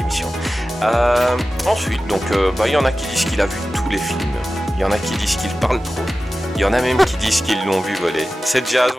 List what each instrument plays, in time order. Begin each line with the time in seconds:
Already playing: analog synth pad B4 D#5 G#5
0.00 analog synth bass E2, clean electric guitar D#3 G#3 B3 G#4, supersaw synth B3 D#4 G#4, synth pluck G#4, analog synth pad C#6
0.11 closed hi-hat, cabasa, high woodblock
0.22 open hi-hat, ride, cabasa
0.34 analog synth bass E2, clean electric guitar D#3 G#3 B3 G#4, supersaw synth B3 D#4 G#4, synth pluck G#4, closed hi-hat, cabasa
0.46 kick, clap, closed hi-hat, ride, cabasa
0.57 analog synth bass E2, clean electric guitar D#3 G#3 B3 C#5, supersaw synth B3 D#4 F#4, synth pluck F#4, closed hi-hat, cabasa
0.69 kalimba D#5, open hi-hat, ride, cabasa
0.80 clean electric guitar D#3 G#3 B3 F#4, closed hi-hat, cabasa
0.92 analog synth bass E2, supersaw synth B3 D#4 G#4, synth pluck G#4, kalimba D#5, kick, closed hi-hat, ride, cabasa
1.05 closed hi-hat, cabasa
1.16 clap, open hi-hat, ride, cabasa
1.28 analog synth bass E2, supersaw synth B3 D#4 B4, synth pluck B4, closed hi-hat, cabasa, high woodblock
1.39 clean electric guitar D#3 G#3 B3 F#4, kick, clap, closed hi-hat, ride, cabasa
1.51 analog synth bass E2, supersaw synth B3 D#4 C#5, synth pluck C#5, closed hi-hat, cabasa
1.62 clean electric guitar D#3 G#3 B3 B4, open hi-hat, ride, cabasa
1.75 closed hi-hat, cabasa
1.86 analog synth bass E2, clean electric guitar E3 G#3 B3 F#4, supersaw synth F#3 G#3 B3 E4 G#4, synth pluck G#4, analog synth pad F#5 G#5 E6, kick, closed hi-hat, ride, cabasa
1.98 closed hi-hat, cabasa, high woodblock
2.10 open hi-hat, ride, cabasa
2.21 analog synth bass E2, clean electric guitar E3 G#3 B3 F#4, supersaw synth F#3 G#3 B3 E4 G#4, synth pluck G#4, closed hi-hat, cabasa
2.33 kick, clap, closed hi-hat, ride, cabasa
2.44 analog synth bass E2, clean electric guitar E3 G#3 B3 B4, supersaw synth F#3 G#3 B3 E4 F#4, synth pluck F#4, closed hi-hat, cabasa
2.57 open hi-hat, ride, cabasa
2.68 clean electric guitar E3 G#3 B3 E4, kalimba C#5, closed hi-hat, cabasa
2.80 analog synth bass E2, supersaw synth F#3 G#3 B3 E4 G#4, synth pluck G#4, kalimba E5, kick, closed hi-hat, ride, cabasa
2.92 closed hi-hat, cabasa
3.03 clean electric guitar E3 G#3 B3 F#4, open hi-hat, ride, cabasa
3.15 analog synth bass E2, supersaw synth F#3 G#3 B3 E4 B4, synth pluck B4, closed hi-hat, cabasa
3.27 kick, clap, closed hi-hat, ride, cabasa
3.38 analog synth bass E2, clean electric guitar E3 G#3 B3 F#4, supersaw synth F#3 G#3 B3 E4 C#5, synth pluck C#5, closed hi-hat, cabasa
3.51 open hi-hat, ride, cabasa
3.62 closed hi-hat, cabasa
3.73 analog synth bass E2, clean electric guitar E3 G#3 B3 F#4, supersaw synth F#3 E4 G#4, synth pluck G#4, kalimba G#5, kick, closed hi-hat, ride, cabasa
3.86 closed hi-hat, cabasa, high woodblock
3.97 kalimba G#5, open hi-hat, ride, cabasa
4.09 analog synth bass E2, clean electric guitar E3 G#3 B3 F#4, supersaw synth F#3 G#3 B3 E4 G#4, synth pluck G#4, closed hi-hat, cabasa
4.21 kick, clap, closed hi-hat, ride, cabasa
4.32 analog synth bass E2, clean electric guitar E3 G#3 B3 B4, supersaw synth F#3 G#3 B3 E4 F#4, synth pluck F#4, closed hi-hat, cabasa
4.44 open hi-hat, ride, cabasa
4.56 clean electric guitar E3 G#3 B3 E4, kalimba G#5, closed hi-hat, cabasa
4.68 analog synth bass E2, supersaw synth F#3 G#3 B3 E4 G#4, synth pluck G#4, kick, closed hi-hat, ride, cabasa
4.80 closed hi-hat, cabasa
4.91 clean electric guitar E3 G#3 B3 F#4, clap, open hi-hat, ride, cabasa
5.03 analog synth bass E2, supersaw synth F#3 G#3 B3 E4 B4, synth pluck B4, closed hi-hat, cabasa
5.15 kick, clap, closed hi-hat, ride, cabasa
5.26 analog synth bass E2, clean electric guitar E3 G#3 B3 F#4, supersaw synth F#3 G#3 B3 E4 C#5, synth pluck C#5, closed hi-hat, cabasa
5.38 kalimba F#5, open hi-hat, ride, cabasa
5.50 closed hi-hat, cabasa
5.61 analog synth bass E2, clean electric guitar E3 A3 C#4 A4, supersaw synth E4, synth pluck A4, analog synth pad C#5 E5 A5 E6, kick, closed hi-hat, ride, cabasa
5.73 closed hi-hat, cabasa, high woodblock
5.85 open hi-hat, ride, cabasa
5.96 analog synth bass E2, clean electric guitar E3 A3 C#4 A4, supersaw synth C#4 E4 A4, synth pluck A4, closed hi-hat, cabasa
6.08 kick, clap, closed hi-hat, ride, cabasa
6.19 analog synth bass E2, clean electric guitar E3 A3 C#4 C#5, supersaw synth C#4 E4 F#4, synth pluck F#4, closed hi-hat, cabasa
6.32 open hi-hat, ride, cabasa
6.43 clean electric guitar E3 A3 C#4 F#4, kalimba C#5, closed hi-hat, cabasa
6.55 analog synth bass E2, supersaw synth C#4 E4 A4, synth pluck A4, kalimba E5, kick, closed hi-hat, ride, cabasa
6.67 closed hi-hat, cabasa
6.78 clean electric guitar E3 A3 C#4 A4, open hi-hat, ride, cabasa
6.90 analog synth bass E2, supersaw synth C#4 E4 B4, synth pluck B4, closed hi-hat, cabasa
7.02 kick, clap, closed hi-hat, ride, cabasa
7.13 analog synth bass E2, clean electric guitar E3 A3 C#4 A4, supersaw synth C#4 E4 C#5, synth pluck C#5, closed hi-hat, cabasa
7.25 open hi-hat, ride, cabasa
7.37 closed hi-hat, cabasa
7.48 clean electric guitar D#3 F#3 B3 F#4, supersaw synth D#4 F#4 B4, synth pluck B4, analog synth pad B4 D#5 F#5 D#6, kalimba G#5, closed hi-hat, ride, cabasa
7.61 closed hi-hat, cabasa, high woodblock
7.72 open hi-hat, ride, cabasa
7.83 clean electric guitar D#3 F#3 B3 F#4, supersaw synth D#4 F#4 B4, synth pluck B4, closed hi-hat, cabasa
7.96 clap, closed hi-hat, ride, cabasa
8.07 clean electric guitar D#3 F#3 B3 A4, supersaw synth D#4 F#4 A4, synth pluck A4, closed hi-hat, cabasa
8.19 kalimba D#5, open hi-hat, ride, cabasa
8.30 clean electric guitar D#3 F#3 B3 D#4, closed hi-hat, cabasa
8.42 supersaw synth D#4 F#4 B4, synth pluck B4, kalimba D#5, closed hi-hat, ride, cabasa
8.54 closed hi-hat, cabasa
8.66 clap, open hi-hat, ride, cabasa
8.77 supersaw synth D#4 F#4 C#5, synth pluck C#5, closed hi-hat, cabasa